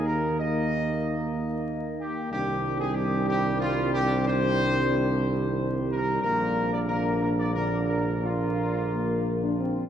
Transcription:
Already playing: D#2 D#3 A#3 D#4
0.05 A#4
0.39 D#5
2.00 G4
2.31 C2 D#3 G3 C4 D4 G4
2.80 G#4
2.95 G4
3.28 G4
3.60 F4
3.94 G4
4.27 C5
5.91 A#4
6.22 A#1 D3 A#3 D4 A#4
6.72 D5
6.88 D3 A#3 D4 A#4
7.20 A#4
7.38 D5
7.54 D3 A#3 D4 A#4
7.88 A#4
8.23 D3 A#3 D4 F4
8.92 A#3
9.43 D4
9.60 C4

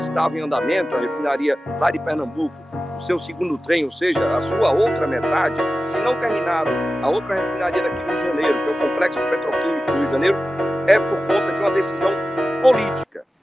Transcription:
Already playing: B2 D#3 F#3 F#4 A#4 B4 C#5 D#5 F#5
0.56 D#4 B4
0.92 C#4 A#4
1.66 F#2 C#3 A#3
2.72 F#2 C#3 A#3
4.15 F#1 F#2 E4 F#4 A#4 C#5
4.50 E4 F#4 A#4 C#5
4.86 E4 F#4 A#4 E5
5.23 E4 F#4 A#4 D#5
5.58 E4 F#4 A#4 C#5
5.93 E4 F#4 A#4 D#5
6.29 E4 F#4 A#4 D#5
6.65 B1 B2 D#4 F#4 B4 C#5
7.37 D#4 F#4 B4 C#5
7.73 D#4 F#4 B4 C#5
8.08 D#4 F#4 B4 D#5
8.43 D#4 F#4 B4 C#5
8.80 D#4 F#4 B4 C#5
9.16 D#4 F#4 B4 D#5
9.52 D#4 F#4 B4 C#5
9.88 F#1 F#2 E4 F#4 A#4 C#5
10.23 E4 F#4 A#4 C#5
10.59 E4 F#4 A#4 C#5
10.95 E4 F#4 A#4 C#5
11.29 E4 F#4 A#4 D#5
11.66 E4 F#4 A#4 C#5
12.01 E4 F#4 A#4 C#5
12.37 E4 F#4 A#4 D#5
12.73 F#1 F#2 E4 F#4 A#4 C#5

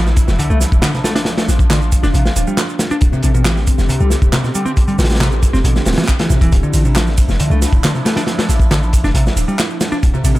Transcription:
Already playing: A1 F3 D4 E4, impact
0.06 snare, shaker
0.16 kick, closed hi-hat, shaker
0.28 F1, snare, shaker
0.39 C2 D3, closed hi-hat, shaker
0.50 C2 A3, shaker
0.61 snare, closed hi-hat, shaker
0.72 D1, kick, shaker
0.82 D3, snare, clap, closed hi-hat, shaker
0.94 C3, snare, shaker
1.04 A3, snare, closed hi-hat, shaker
1.15 D4, snare, closed hi-hat, shaker
1.25 F4, snare, closed hi-hat, shaker
1.38 A3, snare, closed hi-hat, shaker
1.48 A1, snare, closed hi-hat, shaker
1.59 kick, shaker
1.70 D3, snare, clap, closed hi-hat, shaker
1.82 shaker
1.92 kick, closed hi-hat, shaker
2.03 F1 D4, snare, shaker
2.14 A1 C3, closed hi-hat, shaker
2.25 snare, shaker
2.36 D1, closed hi-hat, shaker
2.47 G3, shaker
2.57 snare, clap, closed hi-hat, shaker
2.69 shaker
2.79 snare, closed hi-hat, shaker
2.91 D4, shaker
3.01 D1 D3 C4 G4, kick, closed hi-hat, shaker
3.13 C3, shaker
3.23 A1 C3, closed hi-hat, shaker
3.34 B2, shaker
3.45 E3, snare, clap, closed hi-hat, shaker
3.57 snare, shaker
3.67 kick, closed hi-hat, shaker
3.78 F1, snare, shaker
3.89 C2 C3, closed hi-hat, shaker
4.00 C2 G3, shaker
4.10 snare, closed hi-hat, shaker
4.22 D1, kick, shaker
4.32 C3, snare, clap, closed hi-hat, shaker
4.44 B2, snare, shaker
4.55 G3, closed hi-hat, shaker
4.65 C4, shaker
4.77 kick, closed hi-hat, shaker
4.88 G3, closed hi-hat, shaker
4.99 A1, snare, closed hi-hat, shaker
5.04 snare, closed hi-hat
5.10 snare, closed hi-hat, shaker
5.16 snare, closed hi-hat
5.20 C3, snare, clap, closed hi-hat, shaker
5.32 shaker
5.43 kick, closed hi-hat, shaker
5.53 F1 C4, snare, shaker
5.64 A1 B2, closed hi-hat, shaker
5.76 snare, shaker
5.85 D1, snare, closed hi-hat, shaker
5.92 snare, closed hi-hat
5.98 E3, snare, closed hi-hat, shaker
6.03 snare, closed hi-hat
6.08 kick, clap, closed hi-hat, shaker
6.19 E3, snare, closed hi-hat, shaker
6.30 A1 C3, snare, shaker
6.41 D1 E3, kick, closed hi-hat, shaker
6.52 D1 F3 D4 E4, kick, closed hi-hat, shaker
6.63 D3, shaker
6.73 A1 D3, closed hi-hat, ride, shaker
6.85 C3, shaker
6.96 F3, snare, clap, closed hi-hat, shaker
7.07 snare, shaker
7.18 kick, closed hi-hat, ride, shaker
7.29 F1, snare, shaker
7.40 C2 D3, closed hi-hat, shaker
7.50 C2 A3, shaker
7.62 snare, closed hi-hat, ride, shaker
7.72 D1, kick, shaker
7.84 D3, snare, clap, closed hi-hat, shaker
7.94 C3, snare, shaker
8.05 A3, snare, closed hi-hat, ride, shaker
8.16 D4, snare, closed hi-hat, shaker
8.27 snare, closed hi-hat, shaker
8.38 A3, snare, closed hi-hat, shaker
8.49 A1, snare, closed hi-hat, ride, shaker
8.60 kick, shaker
8.71 D3, snare, clap, closed hi-hat, shaker
8.83 shaker
8.93 kick, closed hi-hat, ride, shaker
9.04 F1 D4, snare, shaker
9.14 A1 C3, closed hi-hat, shaker
9.27 snare, shaker
9.36 D1, closed hi-hat, ride, shaker
9.48 G3, shaker
9.59 snare, clap, closed hi-hat, shaker
9.70 shaker
9.81 snare, closed hi-hat, ride, shaker
9.92 D4, shaker
10.03 D1 D3 C4 G4, kick, closed hi-hat, shaker
10.14 C3, shaker
10.24 A1 C3, closed hi-hat, ride, shaker
10.35 B2, shaker

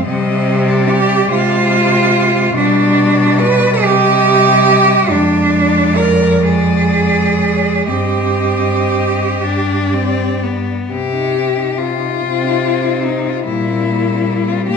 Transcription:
0.06 C3 G3 C4 D#5
0.68 D5
0.89 G4
1.29 C3 G#3 F4 C5
2.54 B2 G3 D4 D5
3.40 B4
3.81 C3 G3 G4 D#5
5.10 F2 G#3 D4 D5
5.96 A#4
6.43 G#3 G#4 D5
7.88 G2 C4 G4 D#5
9.42 G2 D4 D5
9.94 C4
10.43 B3
10.89 C3 C4 G4
11.13 D#4
11.35 C4
11.57 D#4
11.78 C4 F4
11.98 D#4
12.21 C3 C4
12.43 D#4
12.65 C4
12.84 D#4
13.05 C4 D#4
13.28 D#4 F4
13.45 A#2 G3 A#3 E4
13.67 C4
13.90 A#3
14.10 C4
14.29 A#3
14.48 C4 F4
14.67 A#2 A#3 G4

